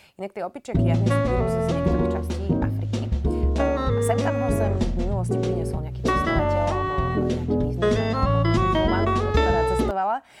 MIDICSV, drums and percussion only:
0, 0, Header, 1, 2, 480
1, 0, Start_track
1, 0, Key_signature, 3, "major"
1, 0, Tempo, 311850
1, 1150, Time_signature, 4, 2, 24, 8
1, 15250, End_track
2, 0, Start_track
2, 0, Title_t, "Drums"
2, 1147, Note_on_c, 9, 25, 45
2, 1147, Note_on_c, 9, 36, 32
2, 1300, Note_off_c, 9, 36, 0
2, 1442, Note_on_c, 9, 38, 45
2, 1596, Note_off_c, 9, 38, 0
2, 1631, Note_on_c, 9, 44, 48
2, 1634, Note_on_c, 9, 38, 55
2, 1785, Note_off_c, 9, 44, 0
2, 1788, Note_off_c, 9, 38, 0
2, 1916, Note_on_c, 9, 38, 34
2, 2070, Note_off_c, 9, 38, 0
2, 2103, Note_on_c, 9, 36, 24
2, 2105, Note_off_c, 9, 25, 0
2, 2105, Note_on_c, 9, 25, 33
2, 2257, Note_off_c, 9, 36, 0
2, 2590, Note_on_c, 9, 44, 54
2, 2593, Note_on_c, 9, 38, 55
2, 2744, Note_off_c, 9, 44, 0
2, 2747, Note_off_c, 9, 38, 0
2, 2869, Note_on_c, 9, 38, 36
2, 2872, Note_on_c, 9, 36, 46
2, 3023, Note_off_c, 9, 38, 0
2, 3026, Note_off_c, 9, 36, 0
2, 3065, Note_off_c, 9, 25, 0
2, 3065, Note_on_c, 9, 25, 44
2, 3065, Note_on_c, 9, 36, 29
2, 3219, Note_off_c, 9, 36, 0
2, 3535, Note_on_c, 9, 44, 57
2, 3538, Note_on_c, 9, 38, 53
2, 3689, Note_off_c, 9, 44, 0
2, 3692, Note_off_c, 9, 38, 0
2, 4028, Note_on_c, 9, 36, 25
2, 4036, Note_off_c, 9, 25, 0
2, 4036, Note_on_c, 9, 25, 40
2, 4182, Note_off_c, 9, 36, 0
2, 4510, Note_on_c, 9, 44, 57
2, 4513, Note_on_c, 9, 38, 59
2, 4664, Note_off_c, 9, 44, 0
2, 4667, Note_off_c, 9, 38, 0
2, 4799, Note_on_c, 9, 36, 42
2, 4805, Note_on_c, 9, 38, 35
2, 4953, Note_off_c, 9, 36, 0
2, 4959, Note_off_c, 9, 38, 0
2, 4992, Note_on_c, 9, 36, 31
2, 5007, Note_off_c, 9, 25, 0
2, 5007, Note_on_c, 9, 25, 40
2, 5146, Note_off_c, 9, 36, 0
2, 5282, Note_on_c, 9, 36, 48
2, 5436, Note_off_c, 9, 36, 0
2, 5471, Note_on_c, 9, 44, 48
2, 5474, Note_on_c, 9, 38, 54
2, 5625, Note_off_c, 9, 44, 0
2, 5628, Note_off_c, 9, 38, 0
2, 5947, Note_on_c, 9, 36, 27
2, 5950, Note_off_c, 9, 25, 0
2, 5950, Note_on_c, 9, 25, 43
2, 6100, Note_off_c, 9, 36, 0
2, 6432, Note_on_c, 9, 44, 59
2, 6435, Note_on_c, 9, 38, 60
2, 6586, Note_off_c, 9, 44, 0
2, 6589, Note_off_c, 9, 38, 0
2, 6907, Note_on_c, 9, 36, 29
2, 6921, Note_off_c, 9, 25, 0
2, 6921, Note_on_c, 9, 25, 43
2, 7061, Note_off_c, 9, 36, 0
2, 7396, Note_on_c, 9, 44, 53
2, 7399, Note_on_c, 9, 38, 56
2, 7550, Note_off_c, 9, 44, 0
2, 7553, Note_off_c, 9, 38, 0
2, 7678, Note_on_c, 9, 38, 35
2, 7832, Note_off_c, 9, 38, 0
2, 7868, Note_on_c, 9, 36, 30
2, 7878, Note_off_c, 9, 25, 0
2, 7878, Note_on_c, 9, 25, 38
2, 8022, Note_off_c, 9, 36, 0
2, 8355, Note_on_c, 9, 44, 61
2, 8358, Note_on_c, 9, 38, 53
2, 8509, Note_off_c, 9, 44, 0
2, 8512, Note_off_c, 9, 38, 0
2, 8824, Note_on_c, 9, 36, 30
2, 8834, Note_off_c, 9, 25, 0
2, 8834, Note_on_c, 9, 25, 44
2, 8978, Note_off_c, 9, 36, 0
2, 9312, Note_on_c, 9, 44, 60
2, 9316, Note_on_c, 9, 38, 56
2, 9466, Note_off_c, 9, 44, 0
2, 9469, Note_off_c, 9, 38, 0
2, 9600, Note_on_c, 9, 38, 35
2, 9754, Note_off_c, 9, 38, 0
2, 9785, Note_on_c, 9, 36, 28
2, 9795, Note_off_c, 9, 25, 0
2, 9795, Note_on_c, 9, 25, 43
2, 9939, Note_off_c, 9, 36, 0
2, 10267, Note_on_c, 9, 44, 53
2, 10270, Note_on_c, 9, 38, 57
2, 10421, Note_off_c, 9, 44, 0
2, 10424, Note_off_c, 9, 38, 0
2, 10743, Note_on_c, 9, 36, 30
2, 10757, Note_off_c, 9, 25, 0
2, 10757, Note_on_c, 9, 25, 51
2, 10897, Note_off_c, 9, 36, 0
2, 11226, Note_on_c, 9, 44, 51
2, 11229, Note_on_c, 9, 38, 52
2, 11380, Note_off_c, 9, 44, 0
2, 11383, Note_off_c, 9, 38, 0
2, 11697, Note_on_c, 9, 36, 28
2, 11705, Note_off_c, 9, 25, 0
2, 11705, Note_on_c, 9, 25, 34
2, 11851, Note_off_c, 9, 36, 0
2, 12173, Note_on_c, 9, 44, 62
2, 12176, Note_on_c, 9, 38, 56
2, 12327, Note_off_c, 9, 44, 0
2, 12330, Note_off_c, 9, 38, 0
2, 12466, Note_on_c, 9, 38, 35
2, 12620, Note_off_c, 9, 38, 0
2, 12656, Note_on_c, 9, 36, 29
2, 12657, Note_off_c, 9, 25, 0
2, 12657, Note_on_c, 9, 25, 45
2, 12810, Note_off_c, 9, 36, 0
2, 13139, Note_on_c, 9, 44, 57
2, 13142, Note_on_c, 9, 38, 58
2, 13293, Note_off_c, 9, 44, 0
2, 13296, Note_off_c, 9, 38, 0
2, 13425, Note_on_c, 9, 38, 38
2, 13579, Note_off_c, 9, 38, 0
2, 13613, Note_off_c, 9, 25, 0
2, 13613, Note_on_c, 9, 25, 38
2, 13613, Note_on_c, 9, 36, 28
2, 13767, Note_off_c, 9, 36, 0
2, 14088, Note_on_c, 9, 44, 53
2, 14091, Note_on_c, 9, 38, 59
2, 14242, Note_off_c, 9, 44, 0
2, 14245, Note_off_c, 9, 38, 0
2, 14374, Note_on_c, 9, 51, 65
2, 14385, Note_on_c, 9, 36, 71
2, 14528, Note_off_c, 9, 51, 0
2, 14539, Note_off_c, 9, 36, 0
2, 14582, Note_off_c, 9, 25, 0
2, 14582, Note_on_c, 9, 25, 41
2, 15065, Note_on_c, 9, 44, 55
2, 15068, Note_on_c, 9, 38, 59
2, 15219, Note_off_c, 9, 44, 0
2, 15222, Note_off_c, 9, 38, 0
2, 15250, Note_off_c, 9, 25, 0
2, 15250, End_track
0, 0, End_of_file